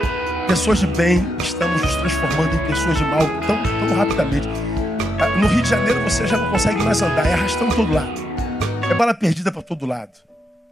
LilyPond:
<<
  \new Staff \with { instrumentName = "Pedal steel guitar" } { \time 4/4 \key b \mixolydian \tempo 4 = 133 b'4. r2 cis''8 | dis''8 cis''4. b'8 a'8 gis'8 gis'8 | a'4. r2 cis''8 | dis''8 cis''4. b'8 a'8 gis'8 gis'8 |
b'4. r2 cis''8 | }
  \new Staff \with { instrumentName = "Twelve-string acoustic guitar" } { \time 4/4 \key b \mixolydian <dis b dis' fis'>4 <dis b dis' fis'>4. <b dis' fis'>8 <dis b dis' fis'>8 <b dis' fis'>8 | <cis e gis cis' e'>4 <e gis cis' e'>4. <gis cis' e'>8 <e gis cis' e'>8 <gis cis' e'>8 | <a, e a cis' e'>4 <e a cis' e'>4. <a cis' e'>8 <e a cis' e'>8 <a cis' e'>8 | <e, b, e gis b e'>4 <e gis b e'>4. <e gis b e'>8 <e gis b e'>8 <e gis b e'>8 |
<dis b dis' fis'>4 <dis b dis' fis'>4. <b dis' fis'>8 <dis b dis' fis'>8 <b dis' fis'>8 | }
  \new Staff \with { instrumentName = "Overdriven electric guitar" } { \time 4/4 \key b \mixolydian <dis b dis' fis'>2.~ <dis b dis' fis'>8 <dis b dis' fis'>8 | <cis e gis cis' e'>2.~ <cis e gis cis' e'>8 <cis e gis cis' e'>8 | <a, e a cis' e'>2.~ <a, e a cis' e'>8 <a, e a cis' e'>8 | <e, b, e gis b e'>2.~ <e, b, e gis b e'>8 <e, b, e gis b e'>8 |
<dis b dis' fis'>2.~ <dis b dis' fis'>8 <dis b dis' fis'>8 | }
  \new Staff \with { instrumentName = "Upright bass" } { \clef bass \time 4/4 \key b \mixolydian dis,4 dis,2 dis,4 | cis,4 cis,2 e,4 | a,,4 a,,2 fis,,4 | e,,4 e,,2 e,,4 |
dis,4 dis,2 gis,4 | }
  \new DrumStaff \with { instrumentName = "Drums" } \drummode { \time 4/4 <hh bd>8 hh8 <hh ss>8 <hh bd>8 hh8 <hh bd>8 <hh ss>8 hh8 | <hh bd>8 hh8 <hh ss>8 <hh bd>8 hh8 <hh bd>8 <hh ss>8 hh8 | <hh bd>8 hh8 <hh ss>8 <hh bd>8 hh8 <hh bd>8 <hh ss>8 hh8 | <hh bd>8 hh8 <hh ss>8 <hh bd>8 hh8 <hh bd>8 <hh ss>8 hh8 |
<hh bd>8 hh8 <hh ss>8 <hh bd>8 hh8 <hh bd>8 <hh ss>8 hh8 | }
>>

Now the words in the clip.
pessoas de bem, estamos nos transformando em pessoas de mal tão, tão rapidamente. Ah, no Rio de Janeiro você já não consegue mais andar, é arrastão em todo lado. É bala perdida para todo lado.